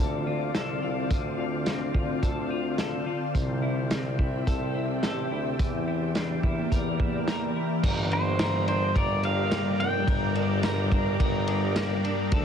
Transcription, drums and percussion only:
0.55 snare, closed hi-hat
1.11 kick, closed hi-hat
1.66 snare, closed hi-hat
1.95 kick
2.23 kick, closed hi-hat
2.78 snare, closed hi-hat
3.35 kick, closed hi-hat
3.91 snare, closed hi-hat
4.19 kick
4.47 kick, closed hi-hat
5.03 snare, closed hi-hat
5.59 kick, closed hi-hat
6.15 snare, closed hi-hat
6.43 kick
6.72 kick, closed hi-hat
7.00 kick
7.28 snare, closed hi-hat
7.83 kick, crash
8.11 ride
8.39 snare, ride, tambourine
8.68 ride
8.96 kick, ride
9.23 ride
9.51 snare, ride, tambourine
9.80 ride
10.08 kick, ride
10.35 ride
10.63 snare, ride, tambourine
10.92 kick, ride
11.20 kick, ride
11.47 ride
11.76 snare, ride, tambourine
12.04 ride
12.32 kick, ride

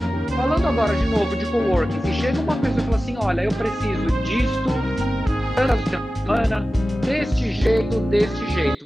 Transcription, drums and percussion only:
0.28 closed hi-hat
0.57 kick, closed hi-hat
0.87 closed hi-hat
1.01 kick
1.15 snare, closed hi-hat
1.30 closed hi-hat
1.45 closed hi-hat
1.74 kick, snare
1.90 snare
2.04 snare
2.19 snare
2.33 snare
2.49 snare
2.63 snare
2.78 snare
2.92 kick, closed hi-hat
3.21 closed hi-hat
3.50 snare, closed hi-hat
3.66 closed hi-hat
3.81 closed hi-hat
4.09 kick, closed hi-hat
4.39 kick, closed hi-hat
4.53 closed hi-hat
4.68 snare, closed hi-hat
4.98 closed hi-hat
5.27 kick, closed hi-hat
5.57 closed hi-hat
5.70 kick
5.86 snare, closed hi-hat
6.15 closed hi-hat
6.44 kick, closed hi-hat
6.74 kick, closed hi-hat
6.89 closed hi-hat
7.03 snare, closed hi-hat
7.32 kick, closed hi-hat
7.61 kick, closed hi-hat
7.92 closed hi-hat
8.20 snare, closed hi-hat
8.50 closed hi-hat

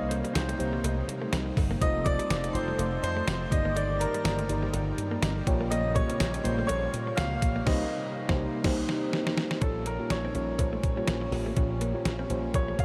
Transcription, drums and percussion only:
0.11 closed hi-hat, cowbell
0.25 closed hi-hat
0.35 snare, closed hi-hat, tambourine, cowbell
0.49 closed hi-hat
0.60 closed hi-hat
0.84 closed hi-hat, cowbell
1.09 closed hi-hat
1.33 snare, closed hi-hat, tambourine, cowbell
1.57 kick, open hi-hat, cowbell
1.82 kick, closed hi-hat, cowbell
2.06 kick, closed hi-hat, cowbell
2.19 closed hi-hat
2.30 snare, closed hi-hat, tambourine, cowbell
2.44 closed hi-hat
2.55 closed hi-hat
2.79 closed hi-hat, cowbell
3.04 closed hi-hat
3.27 snare, closed hi-hat, tambourine, cowbell
3.52 kick, closed hi-hat
3.76 closed hi-hat, cowbell
4.00 closed hi-hat, cowbell
4.14 closed hi-hat
4.25 snare, closed hi-hat, tambourine, cowbell
4.39 closed hi-hat
4.49 closed hi-hat
4.73 closed hi-hat, cowbell
4.98 closed hi-hat
5.22 snare, closed hi-hat, tambourine, cowbell
5.47 kick, closed hi-hat
5.71 closed hi-hat, cowbell
5.95 kick, closed hi-hat, cowbell
6.10 closed hi-hat
6.20 snare, closed hi-hat, tambourine, cowbell
6.34 closed hi-hat
6.45 closed hi-hat
6.68 closed hi-hat, cowbell
6.94 closed hi-hat
7.17 snare, closed hi-hat, tambourine, cowbell
7.42 kick, closed hi-hat
7.67 kick, snare, crash
8.29 kick, snare
8.64 kick, snare, crash
8.89 snare
9.13 snare
9.27 snare
9.38 snare
9.51 snare
9.61 kick, closed hi-hat, cowbell
9.86 closed hi-hat, cowbell
10.10 snare, closed hi-hat, cowbell
10.35 closed hi-hat
10.58 kick, closed hi-hat, cowbell
10.83 kick, closed hi-hat
11.08 snare, closed hi-hat, cowbell
11.32 open hi-hat, cowbell
11.57 kick, closed hi-hat, cowbell
11.81 closed hi-hat, cowbell
12.05 snare, closed hi-hat, cowbell
12.30 closed hi-hat
12.54 kick, closed hi-hat, cowbell
12.79 kick, closed hi-hat

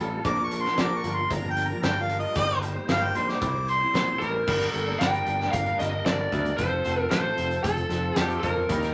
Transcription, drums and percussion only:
0.25 kick, closed hi-hat
0.51 closed hi-hat
0.65 snare
0.78 snare, closed hi-hat
1.04 closed hi-hat
1.30 kick, closed hi-hat
1.57 closed hi-hat
1.83 snare, closed hi-hat
2.09 closed hi-hat
2.35 kick, closed hi-hat
2.63 closed hi-hat
2.89 snare, closed hi-hat
3.15 closed hi-hat
3.28 snare
3.42 kick, closed hi-hat
3.68 closed hi-hat
3.95 snare, closed hi-hat
4.22 closed hi-hat
4.47 kick, crash
4.61 snare, closed hi-hat
4.74 closed hi-hat
5.01 snare, closed hi-hat
5.14 closed hi-hat
5.27 closed hi-hat
5.41 snare
5.53 kick, closed hi-hat
5.66 closed hi-hat
5.80 snare, closed hi-hat
6.06 snare, closed hi-hat
6.32 kick, closed hi-hat
6.45 closed hi-hat
6.58 kick, closed hi-hat
6.85 closed hi-hat
7.11 snare, closed hi-hat
7.38 closed hi-hat
7.51 closed hi-hat
7.64 kick, closed hi-hat
7.77 closed hi-hat
7.90 snare, closed hi-hat
8.16 snare, closed hi-hat
8.30 closed hi-hat
8.43 kick, closed hi-hat
8.69 kick, closed hi-hat
8.83 snare, closed hi-hat

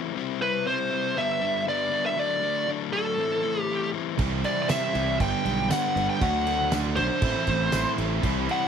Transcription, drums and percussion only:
4.19 kick, crash
4.44 crash
4.69 snare, tambourine, crash
4.95 crash
5.20 kick, crash
5.46 crash
5.70 snare, tambourine, crash
5.97 crash
6.21 kick, crash
6.47 crash
6.72 snare, tambourine, crash
6.97 crash
7.22 kick, crash
7.47 kick, crash
7.72 snare, tambourine, crash
7.98 crash
8.23 kick, crash
8.49 crash

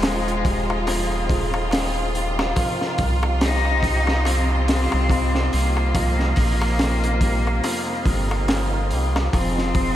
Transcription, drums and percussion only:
0.02 snare, open hi-hat, darbuka tek
0.28 closed hi-hat, darbuka tek
0.45 kick, open hi-hat
0.70 darbuka tek
0.87 open hi-hat, darbuka tek
1.11 darbuka tek
1.29 kick, open hi-hat
1.54 darbuka tek
1.71 snare, open hi-hat, darbuka tek
1.96 darbuka tek
2.15 open hi-hat
2.39 snare, darbuka tek
2.56 kick, open hi-hat, darbuka tek
2.81 snare, darbuka tek
2.98 kick, open hi-hat
3.23 darbuka tek
3.41 snare, open hi-hat, darbuka tek
3.65 darbuka tek
3.83 kick, open hi-hat
4.07 snare, darbuka tek
4.25 open hi-hat, darbuka tek
4.50 darbuka tek
4.68 snare, open hi-hat
4.92 darbuka tek
5.09 kick, open hi-hat, darbuka tek
5.35 snare, darbuka tek
5.53 open hi-hat
5.77 darbuka tek
5.95 kick, open hi-hat, darbuka tek
6.19 snare, darbuka tek
6.36 kick, open hi-hat
6.62 darbuka tek
6.79 snare, open hi-hat, darbuka tek
7.04 closed hi-hat, darbuka tek
7.21 kick, open hi-hat
7.47 darbuka tek
7.64 open hi-hat, darbuka tek
7.88 darbuka tek
8.06 kick, open hi-hat
8.31 darbuka tek
8.48 snare, open hi-hat, darbuka tek
8.73 darbuka tek
8.91 open hi-hat
9.16 snare, darbuka tek
9.33 kick, open hi-hat, darbuka tek
9.58 snare, darbuka tek
9.75 kick, open hi-hat

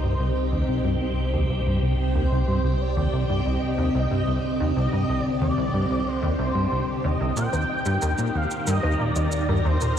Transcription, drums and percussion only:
7.37 shaker
7.53 low bongo, shaker
7.86 shaker
8.02 shaker
8.18 shaker
8.51 shaker
8.67 shaker
8.83 low bongo
9.16 shaker
9.32 shaker
9.81 shaker

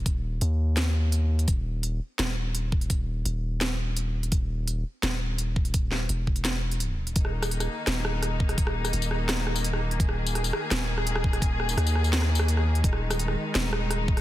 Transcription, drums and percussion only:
0.06 kick, closed hi-hat
0.41 closed hi-hat
0.77 snare, closed hi-hat
1.12 closed hi-hat
1.39 closed hi-hat
1.48 kick, closed hi-hat
1.83 closed hi-hat
2.19 snare, closed hi-hat
2.55 closed hi-hat
2.72 kick
2.81 closed hi-hat
2.90 kick, closed hi-hat
3.25 closed hi-hat
3.61 snare, closed hi-hat
3.97 closed hi-hat
4.23 closed hi-hat
4.32 kick, closed hi-hat
4.67 closed hi-hat
5.03 snare, closed hi-hat
5.38 closed hi-hat
5.56 kick
5.65 closed hi-hat
5.74 kick, closed hi-hat
5.91 snare
6.09 closed hi-hat
6.27 kick
6.36 closed hi-hat
6.45 snare, closed hi-hat
6.71 closed hi-hat
6.80 closed hi-hat
7.07 closed hi-hat
7.16 kick, closed hi-hat
7.25 cross-stick
7.43 cross-stick, tambourine
7.51 closed hi-hat
7.60 cross-stick, tambourine
7.87 cross-stick, snare, closed hi-hat
8.05 cross-stick
8.23 cross-stick, closed hi-hat
8.40 kick
8.49 cross-stick, closed hi-hat
8.58 kick, closed hi-hat
8.67 cross-stick
8.85 cross-stick, tambourine
8.93 closed hi-hat
9.02 tambourine
9.11 cross-stick
9.29 cross-stick, snare, closed hi-hat
9.47 cross-stick
9.56 tambourine
9.64 closed hi-hat
9.73 cross-stick
9.91 closed hi-hat
10.00 kick, closed hi-hat
10.09 cross-stick
10.27 tambourine
10.35 cross-stick, closed hi-hat
10.44 tambourine
10.53 cross-stick
10.71 cross-stick, snare, closed hi-hat
10.98 cross-stick
11.07 closed hi-hat
11.16 cross-stick
11.24 kick
11.33 cross-stick, closed hi-hat
11.42 kick, closed hi-hat
11.60 cross-stick
11.69 tambourine
11.78 cross-stick, closed hi-hat
11.87 tambourine
11.95 cross-stick
12.04 tambourine
12.13 snare, closed hi-hat
12.22 cross-stick
12.35 tambourine
12.39 cross-stick
12.48 closed hi-hat
12.57 cross-stick
12.75 closed hi-hat
12.84 kick, closed hi-hat
12.93 cross-stick
13.10 cross-stick, tambourine
13.19 closed hi-hat
13.28 cross-stick
13.55 cross-stick, snare, closed hi-hat
13.73 cross-stick
13.91 cross-stick, closed hi-hat
14.08 kick
14.17 cross-stick, closed hi-hat

